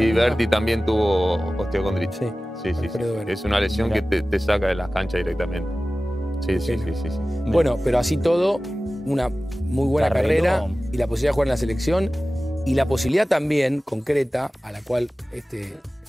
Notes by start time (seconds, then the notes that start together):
Already playing: D#2 A#3 D#4 G#4 C#5 F#5
1.52 A#1
1.91 F#2
2.68 D#2
3.45 C#2 G#3
3.87 B4
4.07 C#4
4.60 G#1
4.84 F#4
5.75 C#2
6.23 E5
7.67 G#1
8.06 E2
9.21 G#1
9.59 D#2 A#3
10.07 G#4 C#5
10.42 D#4
10.75 A#1
11.17 F#5
11.90 D#2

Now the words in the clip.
Y? Berti también tuvo osteocondritis. Sí. Sí, sí. Es una lesión Mirá. que te, te saca de las canchas directamente. Sí, sí, sí, sí, sí. Bueno, pero así todo, una muy buena carrera y la posibilidad de jugar en la selección y la posibilidad también concreta a la cual este,